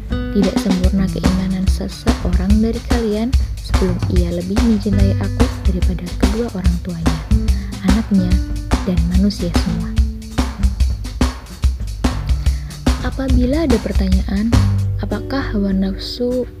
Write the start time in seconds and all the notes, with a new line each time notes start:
0.42 snare
0.56 snare
0.70 snare
0.84 kick, closed hi-hat, tambourine
1.07 closed hi-hat, tambourine
1.25 kick, snare, clap, closed hi-hat, tambourine
1.38 snare
1.50 closed hi-hat, tambourine
1.67 kick, closed hi-hat, tambourine
1.92 closed hi-hat, tambourine
2.08 kick, snare, clap, closed hi-hat, tambourine
2.33 kick, closed hi-hat, tambourine
2.50 kick, closed hi-hat, tambourine
2.74 snare, closed hi-hat, tambourine
2.91 kick, snare, clap, closed hi-hat, tambourine
3.16 closed hi-hat, tambourine
3.33 kick, closed hi-hat, tambourine
3.57 closed hi-hat, tambourine
3.74 kick, snare, clap, tambourine
3.89 mid tom
3.99 floor tom, tambourine
4.16 kick, closed hi-hat, tambourine
4.40 closed hi-hat, tambourine
4.57 kick, snare, clap, closed hi-hat, tambourine
4.70 snare
4.83 closed hi-hat, tambourine
4.99 kick, closed hi-hat, tambourine
5.24 closed hi-hat, tambourine
5.40 kick, snare, clap, closed hi-hat, tambourine
5.65 kick, closed hi-hat, tambourine
5.82 kick, closed hi-hat, tambourine
6.06 snare, closed hi-hat, tambourine
6.23 kick, snare, clap, closed hi-hat, tambourine
6.35 snare
6.48 closed hi-hat, tambourine
6.64 kick, closed hi-hat, tambourine
6.89 closed hi-hat, tambourine
7.06 kick, snare, clap, closed hi-hat, tambourine
7.31 kick, closed hi-hat, tambourine
7.48 kick, closed hi-hat, tambourine
7.72 snare, closed hi-hat, tambourine
7.89 kick, snare, clap, closed hi-hat, tambourine
8.14 closed hi-hat, tambourine
8.31 kick, closed hi-hat, tambourine
8.56 closed hi-hat, tambourine
8.72 kick, snare, clap, closed hi-hat, tambourine
8.97 kick, closed hi-hat, tambourine
9.14 kick, closed hi-hat, tambourine
9.38 snare, closed hi-hat, tambourine
9.55 kick, snare, clap, closed hi-hat, tambourine
9.68 snare
9.80 closed hi-hat, tambourine
9.97 kick, closed hi-hat, tambourine
10.22 closed hi-hat, tambourine
10.38 kick, snare, clap, closed hi-hat, tambourine
10.63 kick, closed hi-hat, tambourine
10.80 kick, closed hi-hat, tambourine
11.04 snare, closed hi-hat, tambourine
11.21 kick, snare, clap, closed hi-hat, tambourine
11.46 closed hi-hat, tambourine
11.63 kick, closed hi-hat, tambourine
11.87 closed hi-hat, tambourine
12.04 kick, snare, clap, closed hi-hat, tambourine
12.29 kick, closed hi-hat, tambourine
12.46 kick, closed hi-hat, tambourine
12.70 closed hi-hat, tambourine
12.87 kick, snare, clap, closed hi-hat, tambourine
12.99 snare
13.12 closed hi-hat, tambourine
13.28 kick, closed hi-hat, tambourine
13.53 closed hi-hat, tambourine
13.70 kick, snare, clap, closed hi-hat, tambourine
13.95 kick, closed hi-hat, tambourine
14.12 kick, closed hi-hat, tambourine
14.36 closed hi-hat, tambourine
14.53 kick, snare, clap, closed hi-hat, tambourine
14.78 closed hi-hat, tambourine